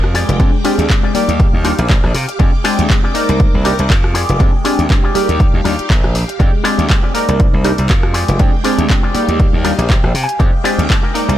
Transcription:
Already playing: F2 A#4 D6, impact
0.04 cross-stick
0.14 G#3 F4 G4 G#4 D5 G5, open hi-hat
0.29 F1, closed hi-hat
0.39 F2 G#3 C4 D4 G4, kick, closed hi-hat
0.64 G#3 C4 D4 F4 G4 G#4 D5, open hi-hat
0.78 D2, closed hi-hat
0.89 G#3 C4 D4 G4, kick, clap, closed hi-hat
1.03 F4 G4 G#4 D5
1.14 G3 A#3 D#4 F4 G4 D5 F5, muted slap bass stroke, open hi-hat
1.28 D#2, closed hi-hat
1.40 kick, closed hi-hat
1.54 D#2
1.64 G3 A#3 D4 D#4 F4 G4 D5, cross-stick, open hi-hat
1.79 A#1, closed hi-hat
1.90 kick, clap, closed hi-hat
2.04 A#1, cross-stick
2.14 C3, muted clean electric guitar stroke, open hi-hat
2.28 muted clean electric guitar stroke, closed hi-hat
2.39 F2 G#3 C4 D4 G4 G5, kick, closed hi-hat
2.64 G#3 C4 D4 F4 G4 G#4 D5, open hi-hat
2.79 D2, closed hi-hat
2.89 G#3 C4 D4 G4, kick, clap, closed hi-hat
3.03 F4 G4 G#4 D5
3.14 A#3 D#4 A#4 C5 D5, open hi-hat
3.29 C2, closed hi-hat
3.40 kick, closed hi-hat
3.54 C2
3.64 A#3 D4 D#4 G4 A#4 C5 D5, cross-stick, open hi-hat
3.79 C2, closed hi-hat
3.90 F2, kick, clap, closed hi-hat
4.04 cross-stick
4.14 G#3 F4 G4 G#4 D5 G5, open hi-hat
4.29 F1, closed hi-hat
4.39 F2 G#3 C4 D4 G4, kick, closed hi-hat
4.64 G#3 C4 D4 F4 G4 G#4 D5, open hi-hat
4.79 D2, closed hi-hat
4.89 G#3 C4 D4 G4, kick, clap, closed hi-hat
5.03 F4 G4 G#4 D5
5.14 G3 A#3 D#4 F4 G4 D5 F5, muted slap bass stroke, open hi-hat
5.29 D#2, closed hi-hat
5.40 kick, closed hi-hat
5.54 D#2
5.64 D#2 G3 A#3 D4 D#4 F4 G4 D5, cross-stick, open hi-hat
5.79 muted slap bass stroke, closed hi-hat
5.90 A#1, kick, clap, closed hi-hat
6.04 cross-stick
6.14 muted clean electric guitar stroke, open hi-hat
6.28 muted clean electric guitar stroke, closed hi-hat
6.39 F2 G#3 C4 D4 G4 G5, kick, closed hi-hat
6.64 G#3 C4 D4 F4 G4 G#4 D5, open hi-hat
6.79 D2, closed hi-hat
6.89 G#3 C4 D4 G4, kick, clap, closed hi-hat
7.03 F4 G4 G#4 D5
7.14 A#3 D#4 A#4 C5 D5, open hi-hat
7.28 C2, closed hi-hat
7.40 kick, closed hi-hat
7.54 C2
7.64 A#3 D4 D#4 G4 A#4 C5 D5, cross-stick, open hi-hat
7.78 C2, closed hi-hat
7.89 F2, kick, clap, closed hi-hat
8.03 cross-stick
8.14 G#3 F4 G4 G#4 D5 G5, open hi-hat
8.28 F1, closed hi-hat
8.39 F2 G#3 C4 D4 G4, kick, closed hi-hat
8.64 G#3 C4 D4 F4 G4 G#4 D5, open hi-hat
8.78 D2, closed hi-hat
8.89 G#3 C4 D4 G4, kick, clap, closed hi-hat
9.03 F4 G4 G#4 D5
9.14 G3 A#3 D#4 F4 G4 D5 F5, muted slap bass stroke, open hi-hat
9.28 D#2, closed hi-hat
9.40 kick, closed hi-hat
9.53 D#2
9.64 G3 A#3 D4 D#4 F4 G4 D5, cross-stick, open hi-hat
9.73 D#5
9.78 A#1, closed hi-hat
9.90 G5, kick, clap, closed hi-hat
10.04 A#1, cross-stick
10.14 C3, muted clean electric guitar stroke, open hi-hat
10.24 G#5
10.28 muted clean electric guitar stroke, closed hi-hat
10.39 F2 G#3 C4 D4 G4 G5 D6, kick, closed hi-hat
10.64 G#3 C4 D4 F4 G4 G#4 D5, open hi-hat
10.79 D2, closed hi-hat
10.89 G#3 C4 D4 G4, kick, clap, closed hi-hat
11.03 F4 G4 G#4 A#4
11.14 A#3 D#4 A#4 C5 D5 D6, open hi-hat
11.28 C2, closed hi-hat

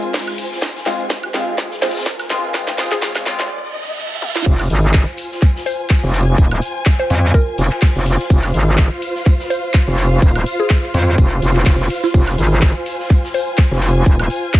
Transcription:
Already playing: G#3 C4 F4 A#4 C5 G#5, riser
0.03 cabasa
0.14 kick, snare, open hi-hat, cabasa
0.27 snare, high woodblock
0.38 open hi-hat, tambourine, cabasa
0.51 snare, cabasa
0.61 kick, snare, tambourine, cabasa
0.75 snare
0.86 G#3 C4 F4, snare, open hi-hat, tambourine, cabasa
1.00 cabasa
1.10 kick, snare, tambourine, cabasa
1.23 high woodblock
1.34 G#3 C4 F4, snare, open hi-hat, cabasa
1.48 cabasa
1.58 kick, snare, tambourine, cabasa
1.71 snare
1.82 G#3 C4 F4 C5, snare, open hi-hat, tambourine, cabasa
1.89 snare, tambourine
1.95 snare, tambourine, cabasa
2.00 snare, tambourine
2.06 kick, snare, cabasa
2.19 snare, high woodblock
2.30 G#3 C4 F4, snare, open hi-hat, tambourine, cabasa
2.43 cabasa
2.54 G#3 C4 F4, kick, snare, tambourine, cabasa, high woodblock
2.67 snare, closed hi-hat, cabasa
2.78 G#3 C4 F4, snare, open hi-hat, tambourine, cabasa
2.91 G#4, snare, cabasa
3.02 G#3 C4 F4, kick, snare, tambourine, cabasa
3.15 snare, closed hi-hat, cabasa, high woodblock
3.26 G#3 C4 F4, snare, open hi-hat, tambourine, cabasa
3.39 snare, cabasa
3.50 reverse cymbal
4.22 high tom
4.35 F4, snare
4.46 F1 F4, kick, crash, tambourine, cabasa
4.60 snare, high woodblock
4.64 C5 G#5
4.70 G#1, open hi-hat, tambourine, cabasa
4.84 cabasa
4.94 kick, snare, clap, tambourine, cabasa
5.17 open hi-hat, tambourine, cabasa
5.31 snare, cabasa
5.42 kick, clap, tambourine, cabasa
5.56 snare
5.66 C5, open hi-hat, tambourine, cabasa
5.80 cabasa
5.90 kick, snare, clap, tambourine, cabasa
6.04 F1, snare
6.14 open hi-hat, tambourine, cabasa
6.28 cabasa
6.38 D#1, kick, tambourine, cabasa
6.51 closed hi-hat, cabasa, high woodblock
6.61 open hi-hat, tambourine, cabasa
6.76 cabasa
6.86 kick, snare, clap, tambourine, cabasa
6.99 C5, closed hi-hat
7.10 F2, open hi-hat, tambourine, cabasa
7.23 cabasa
7.34 A#4, kick, tambourine, cabasa
7.48 cabasa
7.58 F1, open hi-hat, tambourine, cabasa
7.71 clap, cabasa
7.82 kick, snare, clap, open hi-hat, cabasa
7.95 F1, snare, cabasa
8.06 open hi-hat, tambourine, cabasa
8.19 snare, cabasa
8.30 F1, kick, tambourine, cabasa
8.43 snare, high woodblock
8.48 F5
8.54 G#1, open hi-hat, tambourine, cabasa
8.68 cabasa
8.77 kick, snare, clap, tambourine, cabasa
9.02 open hi-hat, tambourine, cabasa
9.15 snare, cabasa
9.26 kick, clap, tambourine, cabasa
9.40 snare
9.50 C5, open hi-hat, tambourine, cabasa
9.64 cabasa
9.74 kick, snare, clap, tambourine, cabasa
9.88 F1, snare
9.98 open hi-hat, tambourine, cabasa
10.12 cabasa
10.22 D#1, kick, tambourine, cabasa
10.35 closed hi-hat, cabasa, high woodblock
10.46 open hi-hat, tambourine, cabasa
10.59 G#4, cabasa
10.70 kick, snare, clap, tambourine, cabasa
10.83 closed hi-hat
10.94 F2, open hi-hat, tambourine, cabasa
11.07 cabasa
11.18 F1, kick, tambourine, cabasa
11.31 cabasa
11.42 F1, open hi-hat, tambourine, cabasa
11.55 clap, cabasa
11.66 F1, kick, snare, clap, open hi-hat, cabasa
11.79 snare, cabasa
11.90 open hi-hat, tambourine, cabasa
12.03 F4, snare, cabasa
12.14 F1, kick, tambourine, cabasa
12.28 snare, high woodblock
12.32 G#5
12.38 G#1, open hi-hat, tambourine, cabasa
12.52 cabasa
12.62 kick, snare, clap, tambourine, cabasa
12.86 open hi-hat, tambourine, cabasa
12.99 snare, cabasa
13.10 kick, clap, tambourine, cabasa
13.24 snare
13.34 C5, open hi-hat, tambourine, cabasa
13.47 cabasa
13.58 kick, snare, clap, tambourine, cabasa
13.71 F1, snare
13.81 open hi-hat, tambourine, cabasa
13.95 cabasa
14.06 D#1, kick, tambourine, cabasa
14.19 closed hi-hat, cabasa, high woodblock
14.30 open hi-hat, tambourine, cabasa
14.43 cabasa
14.54 kick, snare, clap, tambourine, cabasa

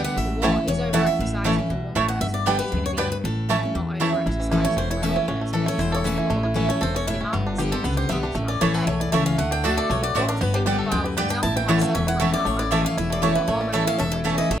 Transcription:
Already playing: D3 G3 B3 G4
0.04 F#5
0.16 A1 A2 E5
0.42 E3 A3 C#4 E4 C#5 A5
0.56 C#4 E4
0.67 E1 E2 C#5
0.93 E3 A3 C#4 E4 C#5 F#5 A5
1.06 C#4 E4 E5
1.19 A1 A2
1.44 E3 A3 C#4 E4 C#5 A5
1.58 C#4 E4
1.70 B1 B2
1.95 A1 A2 A3 C#4 E4 C#5 A5
2.08 F#5
2.21 G1 G2 E5
2.34 D5
2.46 D3 G3 B3 D4 G4 B4 D5 G5
2.59 B3 G4 B4
2.72 D2 F#2
2.86 C#5
2.97 G2 B3 D4 G4 B4 D5 G5
3.12 B4
3.24 A1 A2 A4
3.49 E3 A3 C#4 E4 C#5 A5
3.63 C#4 E4
3.75 E2
4.00 E3 A3 C#4 E4 C#5 A5
4.14 C#4 E4
4.26 A1 A2 E4
4.40 E3
4.51 E3 A3 C#4 E4
4.65 A3 C#4 E4 C#5
4.76 E1 E2 C#4 C5
4.91 E4 C#5
5.02 E3 A3 C#4 E4 E5
5.16 C#4 E4
5.28 A1 A2 C#4
5.41 A3
5.53 E3 A3 C#4 E4 A4
5.66 A3 C#4 E4 C#5
5.78 E1 E2 E4 C5
5.92 A4 C#5
6.04 E3 A3 C#4 E4 E5
6.18 E4
6.30 A1 A2 A3
6.43 E4
6.54 E3 A3 C#4 E4
6.69 A3 C#4 E4 C#5
6.81 E1 B2 A4 C5
6.95 C#4 C#5
7.07 A2 E4 E5
7.21 C#4
7.33 G1 G2 B3
7.47 D4
7.58 D3 G3 B3 G4
7.72 B3 G4 A4 C5
7.84 C#2 D3 B3 B4
7.97 G4 C5
8.09 B1 D3 G3 B3 G4 E5
8.23 B3 D4 G4
8.35 A1 A2 A3
8.48 C#4 D5
8.61 A1 E3 A3 C#4 E4 C#5 A5
8.74 A4 B4
8.86 B1 E2 A3 C#5
9.00 E4 D5
9.12 C#2 E3 A3 C#4 E4 C#5 E5 A5
9.26 C#4 F5
9.38 D2 D3 A3 F#5
9.51 D4 G5
9.64 D3 A3 D4 F#4 D5 E5 A5
9.77 A4 D5
9.90 B1 B2 A3 C#5
10.03 F#4 D5
10.15 A1 A2 A3 F#4 C#5 D5 A5
10.29 D4 A#4
10.41 G1 G2 B3 B4
10.54 D4 G4
10.66 D3 G3 B3 G4 D5 G5
10.79 A4
10.91 D2 F#2 B3 G5
11.04 G4 B4
11.17 G2 B3 G4 D5 G5
11.30 D4 G5
11.43 A1 A2 E4 A5
11.56 E3 G5
11.68 E3 A3 C#4 E4 C#5 F#5 A5
11.81 A3 C#4 E4 F5
11.95 E1 E2 C#4 E5
12.07 E4 F#5
12.20 E3 A3 C#4 E4 C#5 E5 A5
12.32 C#4 E4 D5
12.45 A1 A2 A3 C#5
12.59 E4 D5
12.71 E3 A3 C#4 E4 C#5 E5 A5
12.84 A3 C#4 E4 F5
12.97 E1 E2 E4 E5
13.10 A3 D5
13.22 E3 A3 C#4 E4 A4 C#5 A5
13.35 C#4 E4 B4
13.48 A1 A2 A3 C#5
13.61 C#4 D5
13.73 E3 A3 C#4 E4 A4 C#5 E5 A5
13.87 C#4 E4 F5
13.98 E1 E2 A4 E5
14.12 E4 A4
14.24 E3 A3 C#4 E4 A4 C#5 A5
14.38 E4 D#5
14.50 A1 A2 A3 E5

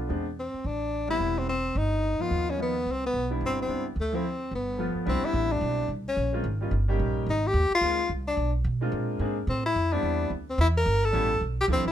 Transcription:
0.08 E2 G#3 B3 C4 D4
0.40 C4
0.54 muted upright bass stroke
0.64 A1 D4
1.08 G3 B3 C4 E4
1.20 E1
1.39 C4
1.49 C4
1.75 G1 D#4
2.19 F3 A#3 B3 D#4 F4, muted upright bass stroke
2.31 D#2
2.50 C#4
2.57 F3 A#3 B3 D#4
2.62 B3
2.86 C2
2.91 C4
3.06 B3
3.14 B1
3.30 G3 B3 D4 E4
3.41 G1
3.46 C4
3.62 C4
3.68 C#2 G3 B3 D4 E4
3.96 D2
4.01 A3
4.12 F3 A3 C4 E4
4.51 G1 B3
4.78 F3 A3 B3 F4
4.95 muted upright bass stroke
5.05 C2 G3 B3 C4 D4 E4
5.22 E4, muted upright bass stroke
5.34 A1
5.52 D4
5.61 B1
5.88 C2
6.09 C#4
6.17 A#1
6.32 G#3 A#3 C4 C#4 F4
6.44 G#1
6.61 G3 A#3 C#4 D#4 F4
6.71 G1
6.88 G3 A#3 C#4 D#4 G4
6.99 A#1
7.26 G#1 D#4
7.47 G4
7.53 D#2
7.71 muted upright bass stroke
7.75 F4
7.81 D2 G#3 A#3 C4 D#4 F4
8.09 C2
8.28 D4
8.37 B1
8.64 B2
8.81 G#3 A#3 C4 D4 F4
8.92 A#2
9.19 G#2 G#3 A#3 C4 D4 G#4
9.47 A2 C4
9.66 E4
9.75 F2
9.92 G3 B3 C4 D4 E4
10.03 E2
10.30 D2
10.50 C4
10.58 E2 E4
10.78 A#4
10.86 G1
11.05 A4
11.12 A1 G3 A3 B3 C#4 E4
11.41 B1
11.61 G4
11.68 D2 F3 A3 C4 D4 E4
11.73 C4
11.77 C2
11.85 A1 E4

